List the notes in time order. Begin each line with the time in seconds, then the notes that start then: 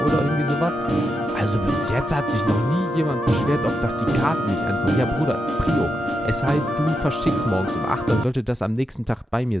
Already playing: A#2 A#3
0.08 F5, concert bass drum, snare
0.28 G5
0.48 F5, snare
0.65 D#5 G5
0.85 D#5 F5, concert bass drum, snare
1.08 F5, snare
1.17 F5 G5
1.28 D#5, snare
1.48 snare
1.68 D5, concert bass drum, snare
1.83 F5
1.88 A#4, snare
2.01 D#5
2.07 D5, snare
2.28 snare
2.47 C5, concert bass drum, snare
3.23 D5
3.27 C5, concert bass drum, snare
3.32 A#4
3.38 C5
3.47 D5
3.67 F5, snare
3.88 D#5
4.07 F5, concert bass drum, snare
4.27 D#5, snare
4.48 F5, snare
4.68 snare
4.87 G5, concert bass drum, snare
5.08 F5, snare
5.17 G5
5.21 F5
5.27 D#5, snare
5.47 snare
5.67 F5, concert bass drum, snare
6.08 snare
6.44 G5, concert bass drum, snare
6.48 C5
6.68 D5
6.87 F5, snare
6.97 F5 G5
7.07 D#5
7.27 concert bass drum, snare
7.47 F5, snare
7.65 D5 G5, snare
7.88 snare
7.97 F5
8.01 C5
8.08 A#4, concert bass drum, snare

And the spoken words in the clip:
oder irgendwie sowas? Also bis jetzt hat sich noch nie jemand beschwert, ob das die Karten nicht ankommen. Ja, Bruder, Prio. Es heißt, du verschickst morgens um 8, dann sollte das am nächsten Tag bei mir